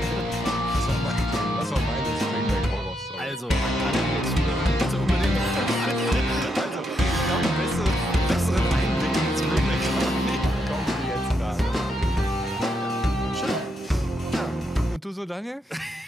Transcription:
Already playing: distorted electric guitar A#2 F3 A#3, tonewheel organ A#3 D4 F4 A#4
0.02 fingered electric bass A#1, closed hi-hat
0.32 fingered electric bass A#1, closed hi-hat
0.44 fingered electric bass A#1, lead electric guitar D5, snare, closed hi-hat
0.75 kick, closed hi-hat
0.88 fingered electric bass A#1, lead electric guitar F5, kick, closed hi-hat
1.17 kick, closed hi-hat
1.27 snare
1.32 fingered electric bass G#2, lead electric guitar D5, snare, closed hi-hat
1.61 fingered electric bass G#2, lead electric guitar C5, closed hi-hat
1.75 fingered electric bass D#2, distorted electric guitar D#3 A#3 D#4, tonewheel organ B3 E4 G#4 B4, lead electric guitar A#4, kick, closed hi-hat
1.91 tonewheel organ A#3 D#4 G4 A#4
2.05 fingered electric bass D#2, closed hi-hat
2.19 fingered electric bass G#2, snare, closed hi-hat
2.49 kick, closed hi-hat
2.64 lead electric guitar B4, kick, crash
3.49 fingered electric bass C2, distorted electric guitar C3, tonewheel organ C4 D#4 G4 C5, kick, crash
3.80 ride
3.93 fingered electric bass A#1, distorted electric guitar A#2, snare, ride
4.23 fingered electric bass C2, distorted electric guitar C3, ride
4.36 fingered electric bass F2, distorted electric guitar F3, kick, ride
4.66 fingered electric bass A#2, distorted electric guitar A#3, kick, ride
4.79 fingered electric bass C2, distorted electric guitar C3, snare, ride
5.08 fingered electric bass F2, distorted electric guitar F3, kick, ride
5.23 fingered electric bass G2, distorted electric guitar G3, kick, ride
5.53 ride
5.66 fingered electric bass A#2, distorted electric guitar A#3, snare, ride
5.98 ride
6.12 fingered electric bass C2, distorted electric guitar C3, kick, ride
6.41 ride
6.55 snare, ride
6.84 ride
6.99 fingered electric bass F1, distorted electric guitar F2, tonewheel organ F#3 C#4 F#4 C#5, kick, crash
7.16 tonewheel organ F3 C4 F4 C5
7.28 ride
7.42 fingered electric bass D#2, distorted electric guitar D#3, snare, ride
7.71 fingered electric bass F1, distorted electric guitar F2, ride
7.86 fingered electric bass A#1, distorted electric guitar A#2, kick, ride
8.14 fingered electric bass D#2, distorted electric guitar D#3, kick, ride
8.28 fingered electric bass F1, distorted electric guitar F2, snare, ride
8.57 fingered electric bass A#1, distorted electric guitar A#2, kick, ride
8.71 fingered electric bass C2, distorted electric guitar C3, kick, ride
9.00 ride
9.14 fingered electric bass D#2, distorted electric guitar D#3, snare, ride
9.42 ride
9.57 fingered electric bass C2, distorted electric guitar C3, kick, ride
9.86 ride
10.00 snare, ride
10.28 ride
10.43 fingered electric bass C2, tonewheel organ G3 C4 D#4 G4, lead electric guitar D#4 C5, kick, open hi-hat
10.58 lead electric guitar D#4 C5
10.73 lead electric guitar G4 A#4, open hi-hat
10.86 fingered electric bass A#1, lead electric guitar G4 A#4, snare, open hi-hat
11.02 lead electric guitar G4
11.15 fingered electric bass C2, open hi-hat
11.30 fingered electric bass F2, kick, open hi-hat
11.59 fingered electric bass A#2, lead electric guitar C5, kick, open hi-hat
11.73 fingered electric bass C2, snare, open hi-hat
11.89 lead electric guitar A#4
12.03 fingered electric bass F2, kick, open hi-hat
12.17 fingered electric bass G2, lead electric guitar G4, kick, open hi-hat
12.44 lead electric guitar A#4, open hi-hat
12.58 fingered electric bass A#2, lead electric guitar G4, open hi-hat
12.63 snare
12.74 lead electric guitar G4
12.90 open hi-hat
13.04 fingered electric bass C2, kick, open hi-hat
13.33 open hi-hat
13.42 snare
13.47 snare, open hi-hat
13.76 open hi-hat
13.89 fingered electric bass F1, tonewheel organ F#3 C#4 F#4 C#5, kick, open hi-hat
14.04 tonewheel organ F3 C4 F4 C5
14.19 open hi-hat
14.32 fingered electric bass D#2, snare, open hi-hat
14.61 fingered electric bass F1, open hi-hat
14.75 fingered electric bass A#1, kick, open hi-hat

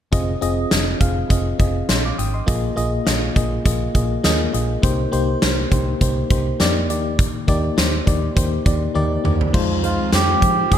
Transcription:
0.12 fingered electric bass F1, fm electric piano C4 F4 G#4 D#5, kick, closed hi-hat
0.41 fingered electric bass F1, fm electric piano C4 F4 G#4 D#5, closed hi-hat
0.71 fingered electric bass F1, fm electric piano C4 F4 G#4 D#5, snare, closed hi-hat
1.00 fingered electric bass F1, fm electric piano C4 F4 G#4 F5, kick, closed hi-hat
1.29 fingered electric bass F1, fm electric piano C4 F4 G#4 D#5, kick, closed hi-hat
1.59 fingered electric bass F1, fm electric piano C4 F4 G#4 D#5, kick, closed hi-hat
1.89 fingered electric bass A#1, fm electric piano D#5 C6, snare, closed hi-hat
2.05 fm electric piano F5 D6
2.18 fingered electric bass G#1, fm electric piano G5 D#6, closed hi-hat
2.34 fm electric piano D#5 C6
2.46 fingered electric bass A#1, fm electric piano A#2 A#3 F4 G#4 D#5, kick, closed hi-hat
2.76 fingered electric bass A#1, fm electric piano A#3 F4 G#4 D#5, closed hi-hat
3.05 fingered electric bass A#1, fm electric piano A#3 F4 G#4 D#5, snare, closed hi-hat
3.35 fingered electric bass A#1, fm electric piano A#3 F4 G#4 D#5, kick, closed hi-hat
3.65 fingered electric bass A#1, fm electric piano A#3 F4 G#4 D#5, kick, closed hi-hat
3.94 fingered electric bass A#1, fm electric piano A#3 F4 G#4 D#5, kick, closed hi-hat
4.23 fingered electric bass D#2, fm electric piano A#3 F4 G#4 D#5, snare, closed hi-hat
4.53 fingered electric bass A#1, fm electric piano A#3 F4 G#4 D#5, closed hi-hat
4.82 fingered electric bass C2, fm electric piano C3 A#3 D#4 G4 C5, kick, closed hi-hat
5.12 fingered electric bass C2, fm electric piano A#3 D#4 G4 C5, closed hi-hat
5.42 fingered electric bass C2, fm electric piano A#3 D#4 G4 C5, snare, closed hi-hat
5.71 fingered electric bass C2, fm electric piano A#3 D#4 G4 C5, kick, closed hi-hat
6.01 fingered electric bass C2, fm electric piano A#3 D#4 G4 C5, kick, closed hi-hat
6.30 fingered electric bass C2, fm electric piano A#3 D#4 G4 C5, kick, closed hi-hat
6.59 fingered electric bass F2, fm electric piano A#3 D#4 G4 D5, snare, closed hi-hat
6.89 fingered electric bass D#2, fm electric piano D#3 A#3 D#4 G4 D5, closed hi-hat
7.19 kick, closed hi-hat
7.47 fingered electric bass D#2, fm electric piano A#3 D#4 G4 D5, kick, closed hi-hat
7.76 fingered electric bass D#2, fm electric piano A#3 D#4 G4 C5, snare, closed hi-hat
8.06 fingered electric bass D#2, fm electric piano A#3 D#4 G4 D5, kick, closed hi-hat
8.36 fingered electric bass D#2, fm electric piano A#3 D#4 G4 C5, kick, closed hi-hat
8.65 fingered electric bass D#2, fm electric piano A#3 D#4 G4 D5, kick, closed hi-hat
8.94 fingered electric bass D#2, fm electric piano A#3 D#4 G4 D5, high tom
9.24 fingered electric bass D#2, fm electric piano A#3 D#4 G4 D5, mid tom
9.41 floor tom
9.53 fingered electric bass F2, string machine D#3 F3 G#3 C4 F4, fm electric piano G#3 D#4 F4 C5, kick, crash
9.82 fm electric piano G#3 D#4 F4 C5, melodica F4, closed hi-hat
10.12 fingered electric bass F2, fm electric piano G#3 D#4 F4 C5, melodica G4, snare, closed hi-hat
10.41 fingered electric bass F3, fm electric piano G#3 D#4 F4 C5, kick, closed hi-hat
10.71 fingered electric bass F2, fm electric piano G#3 D#4 F4 C5, melodica G#4, kick, closed hi-hat

